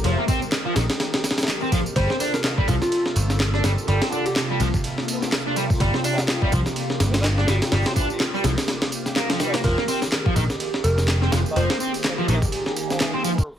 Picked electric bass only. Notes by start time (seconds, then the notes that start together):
0.04 F1
0.76 A#1
1.96 G1
2.68 C2
3.16 G1
3.64 G1
3.88 G1
4.60 C2
5.80 G1
6.52 C2
7.00 G1
7.48 G1
7.72 G1
8.44 C2
9.64 F1
10.36 A#1
10.84 F1
11.32 F1
11.56 F1
12.28 A#1